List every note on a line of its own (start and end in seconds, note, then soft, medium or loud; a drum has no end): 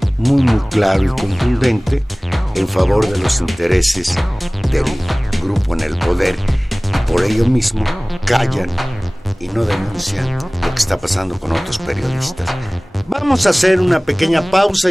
0.02 0.09 G2 loud
0.02 kick loud
0.02 closed hi-hat medium
0.25 0.29 G2 medium
0.25 closed hi-hat medium
0.25 open hi-hat loud
0.38 0.50 F2 medium
0.48 0.62 G3 loud
0.48 kick loud
0.48 snare loud
0.48 clap loud
0.48 closed hi-hat medium
0.61 0.69 G2 medium
0.71 0.78 F3 medium
0.71 closed hi-hat medium
0.71 open hi-hat loud
0.84 0.92 G2 medium
0.94 1.19 C3 loud
0.94 kick loud
0.94 closed hi-hat medium
1.07 closed hi-hat soft
1.17 1.24 G3 loud
1.17 snare medium
1.17 open hi-hat medium
1.17 open hi-hat loud
1.30 1.39 F2 medium
1.40 1.55 C3 medium
1.40 kick loud
1.40 snare loud
1.40 clap loud
1.40 closed hi-hat medium
1.53 1.62 G2 medium
1.53 snare soft
1.64 1.70 F2 medium
1.64 snare medium
1.64 closed hi-hat medium
1.64 open hi-hat loud
1.86 1.94 G2 loud
1.86 kick loud
1.86 closed hi-hat medium
2.10 2.14 G2 medium
2.10 closed hi-hat medium
2.10 open hi-hat loud
2.22 2.34 F2 medium
2.32 2.47 G3 loud
2.32 kick loud
2.32 snare loud
2.32 clap loud
2.32 closed hi-hat medium
2.45 2.54 G2 medium
2.45 snare soft
2.55 2.63 F3 medium
2.55 closed hi-hat medium
2.55 open hi-hat loud
2.68 2.77 G2 medium
2.68 snare soft
2.79 3.04 C3 loud
2.79 kick loud
2.79 closed hi-hat medium
3.02 3.09 G3 loud
3.02 snare medium
3.02 closed hi-hat medium
3.02 open hi-hat loud
3.08 snare medium
3.08 closed hi-hat medium
3.15 3.23 F2 medium
3.15 snare medium
3.15 closed hi-hat medium
3.15 open hi-hat medium
3.20 snare medium
3.20 closed hi-hat medium
3.25 3.39 C3 medium
3.25 kick loud
3.25 snare loud
3.25 clap loud
3.25 closed hi-hat medium
3.38 3.46 G2 medium
3.48 3.55 F2 medium
3.48 snare medium
3.48 closed hi-hat medium
3.48 open hi-hat loud
3.61 snare medium
3.71 3.78 G2 loud
3.71 kick loud
3.71 closed hi-hat medium
3.94 3.99 G2 medium
3.94 closed hi-hat medium
3.94 open hi-hat loud
4.07 4.19 F2 medium
4.17 4.32 G3 loud
4.17 kick loud
4.17 snare loud
4.17 clap loud
4.17 closed hi-hat medium
4.30 4.39 G2 medium
4.40 4.47 F3 medium
4.40 closed hi-hat medium
4.40 open hi-hat loud
4.53 4.62 G2 medium
4.64 4.88 C3 loud
4.64 kick loud
4.64 closed hi-hat medium
4.77 closed hi-hat soft
4.87 4.94 G3 loud
4.87 snare medium
4.87 open hi-hat loud
4.87 open hi-hat medium
4.99 5.08 F2 medium
5.10 5.24 C3 medium
5.10 kick loud
5.10 snare loud
5.10 clap loud
5.10 closed hi-hat medium
5.22 5.31 G2 medium
5.22 snare soft
5.32 5.40 F2 medium
5.32 snare medium
5.32 closed hi-hat medium
5.32 open hi-hat loud
5.56 5.63 G2 loud
5.56 kick loud
5.56 closed hi-hat medium
5.79 5.83 G2 medium
5.79 snare soft
5.79 closed hi-hat medium
5.79 open hi-hat loud
5.91 6.04 F2 medium
6.02 6.16 G3 loud
6.02 kick loud
6.02 snare loud
6.02 clap loud
6.02 closed hi-hat medium
6.15 6.23 G2 medium
6.15 snare soft
6.25 6.32 F3 medium
6.25 clap soft
6.25 closed hi-hat medium
6.25 open hi-hat loud
6.38 6.46 G2 medium
6.38 snare soft
6.48 6.55 C3 loud
6.48 kick loud
6.48 snare loud
6.48 closed hi-hat medium
6.71 6.78 G2 medium
6.71 snare medium
6.71 snare loud
6.71 closed hi-hat medium
6.71 open hi-hat loud
6.84 6.92 G2 loud
6.84 open hi-hat medium
6.94 7.05 A#2 loud
6.94 kick loud
6.94 snare loud
6.94 clap loud
6.94 closed hi-hat medium
7.06 7.19 A#2 medium
7.06 snare loud
7.06 closed hi-hat medium
7.17 7.28 C3 medium
7.17 snare medium
7.17 closed hi-hat medium
7.17 open hi-hat loud
7.23 snare medium
7.23 closed hi-hat medium
7.30 snare medium
7.30 closed hi-hat medium
7.35 snare medium
7.35 closed hi-hat medium
7.41 7.47 G2 loud
7.64 7.68 G2 medium
7.76 7.88 F2 medium
7.87 8.01 G3 medium
7.87 clap loud
7.99 8.08 G2 medium
8.10 8.17 F3 medium
8.22 8.31 G2 medium
8.33 8.57 C3 loud
8.56 8.63 G3 loud
8.68 8.77 F2 medium
8.79 8.93 C3 medium
8.79 clap loud
8.91 9.00 G2 medium
9.02 9.09 F2 medium
9.25 9.32 G2 loud
9.48 9.52 G2 medium
9.61 9.73 F2 medium
9.71 9.85 G3 medium
9.71 clap loud
9.84 9.93 G2 medium
9.94 10.01 F3 medium
10.07 10.16 G2 medium
10.18 10.42 C3 loud
10.40 10.47 G3 loud
10.53 10.62 F2 medium
10.63 10.78 C3 medium
10.63 clap loud
10.76 10.85 G2 medium
10.87 10.94 F2 medium
11.10 11.17 G2 loud
11.33 11.37 G2 medium
11.45 11.57 F2 medium
11.56 11.70 G3 medium
11.56 clap loud
11.69 11.77 G2 medium
11.79 11.86 F3 medium
11.92 12.00 G2 medium
12.02 12.27 C3 loud
12.25 12.32 G3 loud
12.38 12.46 F2 medium
12.48 12.62 C3 medium
12.48 clap loud
12.61 12.70 G2 medium
12.71 12.78 F2 medium
12.94 13.01 G2 loud
13.18 13.22 G2 medium
13.30 13.42 F2 medium
13.41 13.55 G3 medium
13.53 13.62 G2 medium
13.64 13.71 F3 medium
13.76 13.85 G2 medium
13.87 13.94 C3 loud
14.10 14.20 G2 medium
14.22 14.28 G3 loud
14.33 14.47 F3 medium
14.45 14.51 G3 loud
14.56 14.60 G3 medium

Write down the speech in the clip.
muy muy claro y contundente en favor de los intereses del grupo en el poder y por ello mismo callan y no denuncian lo que está pasando con otros periodistas. Vamos a hacer una pequeña pausa